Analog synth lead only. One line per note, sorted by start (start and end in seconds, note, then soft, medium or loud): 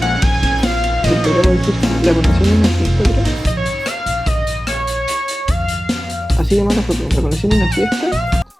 0.02 0.24 F#5 loud
0.22 0.64 G#5 loud
0.63 1.05 F5 loud
1.03 1.26 D#5 medium
1.24 1.64 C#5 medium
3.47 3.51 D#5 medium
3.57 3.89 C#5 medium
3.87 4.28 F5 loud
4.27 4.67 D#5 medium
4.68 5.51 C#5 medium
5.50 6.30 F5 medium
7.50 7.72 A#5 medium
7.71 8.11 F#5 medium
8.12 8.42 F5 medium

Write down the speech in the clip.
Que podríamos decir, la conocí en una fiesta, creo. Así de mala fue, pues, la conocí en una fiesta